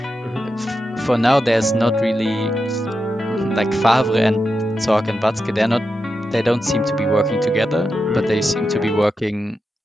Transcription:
0.00 1.61 B2 medium
0.00 0.36 A3 medium
0.00 0.97 D4 medium
0.00 0.66 F#4 medium
0.04 1.30 B4 medium
0.36 2.60 A3 medium
0.67 1.68 F#4 medium
0.99 1.68 D4 medium
1.30 1.97 B4 medium
1.61 4.13 A2 medium
1.61 2.21 C#5 loud
1.94 3.49 C#4 medium
2.25 3.19 E4 medium
2.25 2.90 B4 loud
2.57 3.81 B4 medium
2.87 5.38 G3 medium
2.87 3.38 A4 loud
3.19 4.77 E4 medium
3.37 3.86 G4 medium
3.51 4.44 C#4 soft
3.82 4.78 A4 medium
3.82 5.07 B4 medium
4.14 6.66 A2 medium
4.46 6.03 C#4 medium
4.77 5.71 E4 medium
5.08 6.35 B4 medium
5.39 6.72 G3 medium
5.72 7.29 E4 medium
6.04 6.73 C#4 medium
6.35 8.87 B4 medium
6.66 9.03 D3 medium
6.66 7.32 C#5 loud
6.98 8.55 B3 soft
7.29 8.23 E4 medium
7.29 7.96 B4 loud
7.92 9.03 F#3 medium
7.92 8.42 A4 medium
8.24 9.03 E4 medium
8.40 8.89 G#4 medium
8.56 9.03 B3 medium
8.87 9.03 A4 medium

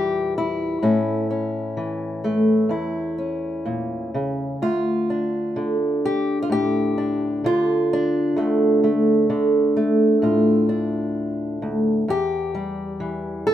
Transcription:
0.00 0.78 E2 medium
0.00 0.78 A#2 medium
0.00 0.78 E3 soft
0.00 0.85 G3 soft
0.00 0.37 G4 medium
0.38 2.69 E4 medium
0.82 2.71 A2 medium
0.82 1.29 C#4 soft
1.30 3.17 C#4 soft
1.77 4.55 E3 soft
2.24 5.74 A3 soft
2.69 4.54 E2 medium
2.69 4.61 E4 soft
3.18 4.55 C#4 soft
3.66 4.14 A#2 soft
4.14 4.62 C#3 soft
4.62 8.35 D2 medium
4.62 6.04 F4 medium
5.10 6.97 D4 soft
5.56 7.43 D3 soft
6.05 6.42 G4 medium
6.42 6.50 F4 medium
6.50 7.43 A2 soft
6.50 7.45 G4 medium
6.98 7.91 D4 soft
7.44 9.28 D3 soft
7.44 8.84 F4 medium
7.93 10.68 D4 medium
8.36 11.61 D2 medium
8.36 8.82 A3 soft
8.84 9.75 A3 soft
9.30 12.08 D3 soft
9.77 12.03 A3 soft
10.22 12.08 A2 medium
10.22 12.03 F4 soft
10.69 12.03 D4 soft
11.62 12.08 D2 medium
12.08 13.53 E2 medium
12.08 13.46 G4 medium
12.55 13.53 G3 soft
13.00 13.53 E3 soft
13.47 13.53 A4 medium

